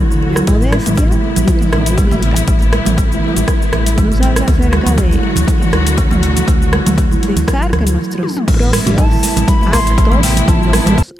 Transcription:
Already playing: string section D3 F#3 A3 F#4
0.11 analog synth bass D2, kalimba E3, cabasa
0.22 kalimba A4, muted conga
0.36 cross-stick, cabasa
0.47 analog synth bass A1, string section C3 A3 B3 E4, kalimba A3, kick, closed hi-hat, cabasa
0.61 muted conga, cabasa
0.72 cross-stick, closed hi-hat, high conga
0.86 analog synth bass A1, kalimba G3, closed hi-hat, mid tom, high conga, low conga, cabasa
0.97 kalimba A3, kick, closed hi-hat, cabasa
1.11 kalimba E4, high conga, cabasa
1.23 high conga
1.36 analog synth bass A1, kalimba G3, closed hi-hat, low conga, cabasa
1.48 kick, closed hi-hat, muted conga, high conga, cabasa
1.61 mid tom, cabasa
1.73 analog synth bass A1, cross-stick, closed hi-hat, high conga
1.86 closed hi-hat, muted conga, cabasa
1.98 kalimba A3, kick, closed hi-hat, cabasa
2.11 analog synth bass A1, kalimba A3, mid tom, low conga, cabasa
2.22 kalimba A3, closed hi-hat, muted conga
2.36 closed hi-hat, low conga, cabasa
2.48 analog synth bass A1, kalimba A3, kick, closed hi-hat, cabasa
2.61 muted conga, cabasa
2.72 cross-stick, closed hi-hat, high conga
2.85 analog synth bass A1, kalimba G3, closed hi-hat, mid tom, high conga, low conga, cabasa
2.97 kalimba A3, kick, closed hi-hat, muted conga, cabasa
3.11 kalimba E4, high conga, cabasa
3.24 high conga
3.36 analog synth bass A1, kalimba G3, closed hi-hat, low conga, cabasa
3.48 kick, cross-stick, closed hi-hat, muted conga, cabasa
3.62 cabasa
3.73 analog synth bass A1, cross-stick, closed hi-hat, low conga
3.86 closed hi-hat, muted conga, cabasa
3.98 kalimba A3, kick, closed hi-hat, mid tom, cabasa
4.12 analog synth bass A1, kalimba A3, cabasa
4.23 kalimba A3, closed hi-hat, muted conga
4.36 cross-stick, closed hi-hat, cabasa
4.48 analog synth bass D2, string section D3 F#3 F#4, kalimba A3, kick, closed hi-hat, cabasa
4.62 muted conga, cabasa
4.73 cross-stick, closed hi-hat, high conga
4.86 analog synth bass D2, kalimba F#3, closed hi-hat, mid tom, high conga, low conga, cabasa
4.98 kalimba A3, kick, closed hi-hat, muted conga, cabasa
5.11 kalimba E4, high conga, cabasa
5.22 high conga
5.36 analog synth bass D2, kalimba F#3, closed hi-hat, low conga, cabasa
5.48 kick, closed hi-hat, muted conga, high conga, cabasa
5.62 mid tom, cabasa
5.72 analog synth bass D2, cross-stick, closed hi-hat, high conga
5.87 closed hi-hat, muted conga, cabasa
5.97 kalimba A3, kick, closed hi-hat, cabasa
6.11 analog synth bass D2, kalimba A3, mid tom, low conga, cabasa
6.23 kalimba A3, closed hi-hat, muted conga
6.37 closed hi-hat, low conga, cabasa
6.48 analog synth bass D2, kalimba A3, kick, closed hi-hat, cabasa
6.62 muted conga, cabasa
6.73 cross-stick, closed hi-hat, high conga
6.86 analog synth bass D2, kalimba F#3, closed hi-hat, mid tom, high conga, low conga, cabasa
6.98 kalimba A3, kick, closed hi-hat, muted conga, cabasa
7.11 kalimba E4, high conga, cabasa
7.23 closed hi-hat, high conga
7.36 analog synth bass D2, kalimba F#3, closed hi-hat, low conga, cabasa
7.48 kick, cross-stick, closed hi-hat, muted conga, cabasa
7.62 cabasa
7.73 analog synth bass D2, cross-stick, closed hi-hat, low conga
7.87 closed hi-hat, muted conga, cabasa
8.23 high tom
8.37 mid tom
8.48 analog synth bass A1, string section C3 A3 B3 E4, kalimba A3, kick, closed hi-hat, crash, muted conga, cabasa
8.63 cabasa
8.72 cross-stick, open hi-hat, high conga, cabasa
8.86 analog synth bass A1, kalimba G3, closed hi-hat, mid tom, muted conga, high conga, low conga, cabasa
8.98 kalimba A3, flute A5, kick, closed hi-hat, cabasa
9.11 kalimba E4, muted conga, high conga, cabasa
9.23 open hi-hat, high conga, cabasa
9.36 analog synth bass A1, kalimba G3, closed hi-hat, muted conga, low conga, cabasa
9.48 flute B5, kick, closed hi-hat, high conga, cabasa
9.61 mid tom, muted conga, cabasa
9.73 analog synth bass A1, flute C6, kick, cross-stick, open hi-hat, high conga, cabasa
9.87 closed hi-hat, cabasa
9.98 kalimba A3, kick, closed hi-hat, muted conga, cabasa
10.12 analog synth bass A1, kalimba A3, mid tom, low conga, cabasa
10.23 kalimba A3, flute G5, open hi-hat, muted conga, cabasa
10.36 closed hi-hat, low conga, cabasa
10.48 analog synth bass A1, kalimba A3, flute A5, kick, closed hi-hat, muted conga, cabasa
10.63 cabasa
10.73 cross-stick, open hi-hat, high conga, cabasa
10.86 analog synth bass A1, kalimba G3, closed hi-hat, mid tom, muted conga, high conga, low conga, cabasa
10.98 kalimba A3, kick, closed hi-hat, cabasa

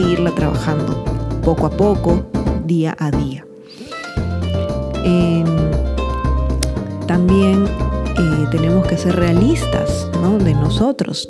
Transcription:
0.01 upright bass D2, nylon-string guitar D3 F3 C4 E4, cavaquinho F4 A4 C5 D5, mandolin E5, pandeiro
0.15 cavaquinho A4 C5 D5, mandolin D5, pandeiro
0.26 nylon-string guitar F3 C4 E4, mandolin C5, muted cavaquinho stroke, pandeiro
0.39 upright bass D2, cavaquinho A4 C5 D5, mandolin A#4, pandeiro
0.54 upright bass A1, nylon-string guitar A2, cavaquinho F4 A4 C5 D5, mandolin A4, pandeiro
0.67 nylon-string guitar F3 C4 E4, cavaquinho A4 C5 D5, pandeiro
0.79 pandeiro
0.90 upright bass A1, cavaquinho A4 C5 D5, pandeiro
1.05 upright bass A1, nylon-string guitar D3 F3 C4 E4, cavaquinho F4 A4 C5 D5, pandeiro
1.18 cavaquinho A4 C5 D5, pandeiro
1.31 nylon-string guitar F3 C4 E4, muted cavaquinho stroke, pandeiro
1.43 upright bass D2, cavaquinho A4 C5 D5, pandeiro
1.57 upright bass D2, nylon-string guitar A2, pandeiro
1.71 nylon-string guitar F3 C4 E4, cavaquinho A4 C5 D5, pandeiro
1.82 cavaquinho F4 A4 C5 D5, pandeiro
1.95 upright bass A1, cavaquinho A4 C5 D5, pandeiro
2.09 upright bass D2, nylon-string guitar A3 C4 D4, cavaquinho A4 C5 D5, pandeiro
2.34 upright bass D2, nylon-string guitar A3 C4 D4, cavaquinho A4 C5 D5, pandeiro
2.45 upright bass D2, nylon-string guitar A3 C4 D4, cavaquinho A4 C5 D5, pandeiro
3.12 upright bass D2, nylon-string guitar A3 C4 D4, cavaquinho A4 C5 D5, pandeiro
3.92 mandolin E5
4.04 mandolin F5
4.17 upright bass F2, nylon-string guitar F3 A3 E4 G4, cavaquinho E4 A4 C5 F5, pandeiro
4.30 cavaquinho A4 C5 F5, pandeiro
4.42 mandolin D5, muted cavaquinho stroke, pandeiro
4.53 nylon-string guitar A3 E4 G4, cavaquinho A4 C5 F5, pandeiro
4.69 upright bass C2, nylon-string guitar C3, cavaquinho A4 C5 F5, pandeiro
4.82 pandeiro
4.94 nylon-string guitar A3 E4 G4, mandolin E5, pandeiro
5.06 upright bass F3, cavaquinho A4 C5 F5, pandeiro
5.20 upright bass F2, nylon-string guitar F3 A3 E4 G4, cavaquinho E4 A4 C5 F5, pandeiro
5.33 cavaquinho A4 C5 F5, pandeiro
5.45 mandolin D5, muted cavaquinho stroke, pandeiro
5.57 upright bass C2, nylon-string guitar A3 E4 G4, cavaquinho A4 C5 F5, pandeiro
5.72 upright bass C2, nylon-string guitar C3, pandeiro
5.85 cavaquinho A4 C5 F5, pandeiro
5.96 nylon-string guitar A3 E4 G4, cavaquinho E4 A4 C5 F5, mandolin C5, pandeiro
6.08 cavaquinho A4 C5 F5, pandeiro
6.23 upright bass C2, nylon-string guitar C3 D#3 A#3 D4, cavaquinho D#4 A#4 C5 D#5, pandeiro
6.36 cavaquinho A#4 C5 D#5, pandeiro
6.49 nylon-string guitar D#3 A#3 D4, muted cavaquinho stroke, pandeiro
6.61 cavaquinho A#4 C5 D#5, pandeiro
6.74 upright bass G2, nylon-string guitar G2, cavaquinho D#4 A#4 C5 D#5, pandeiro
6.89 nylon-string guitar D#3 A#3 D4, pandeiro
7.01 pandeiro
7.13 upright bass C3, nylon-string guitar A3 D#4 F#4, cavaquinho A#4 C5 D#5, pandeiro
7.27 upright bass F2, nylon-string guitar F3, cavaquinho F4 A4 C5 D#5, mandolin C5, pandeiro
7.40 cavaquinho A4 C5 D#5, mandolin D#5, pandeiro
7.51 mandolin D#5, muted cavaquinho stroke, pandeiro
7.63 upright bass C2, nylon-string guitar A3 D#4 F#4, cavaquinho A4 C5 D#5, mandolin C5, pandeiro
7.79 upright bass C2, nylon-string guitar C3, pandeiro
7.91 nylon-string guitar A3 D#4 F#4, cavaquinho A4 C5 D#5, pandeiro
8.03 cavaquinho F4 A4 C5 D#5, mandolin D#5, pandeiro
8.15 nylon-string guitar D4 A4 C5, cavaquinho A4 C5 D#5, mandolin F5, pandeiro
8.30 upright bass A#1, nylon-string guitar A#3, cavaquinho A4 D5 F5 A#5, pandeiro
8.44 cavaquinho D5 F5 A#5, pandeiro
8.55 nylon-string guitar D4 A4, mandolin D5, muted cavaquinho stroke, pandeiro
8.59 nylon-string guitar C5
8.68 cavaquinho D5 F5 A#5, pandeiro
8.84 upright bass F2, nylon-string guitar F3, cavaquinho D5 F5 A#5, mandolin D5, pandeiro
8.97 nylon-string guitar D4 A4 C5, pandeiro
9.09 mandolin E5, pandeiro
9.20 upright bass A#2, cavaquinho D5 F5 A#5, pandeiro
9.35 upright bass A#1, nylon-string guitar A#3 D4 A4 C5, cavaquinho A4 D5 F5 A#5, pandeiro
9.49 cavaquinho D5 F5 A#5, pandeiro
9.61 mandolin D5, muted cavaquinho stroke, pandeiro
9.73 upright bass F2, nylon-string guitar D4 A4 C5, cavaquinho D5 F5 A#5, pandeiro
9.88 upright bass F2, nylon-string guitar F3, pandeiro
10.01 cavaquinho D5 F5 A#5, pandeiro
10.13 nylon-string guitar D4 A4 C5, cavaquinho A4 D5 F5 A#5, mandolin C5, pandeiro
10.24 cavaquinho D5 F5 A#5, pandeiro
10.40 upright bass A#1, nylon-string guitar A#2 G#3 D4 G4, cavaquinho D4 A#4 F5 G#5, pandeiro
10.53 cavaquinho A#4 F5 G#5, pandeiro
10.64 nylon-string guitar G#3 D4 G4, muted cavaquinho stroke, pandeiro
10.77 cavaquinho A#4 F5 G#5, pandeiro

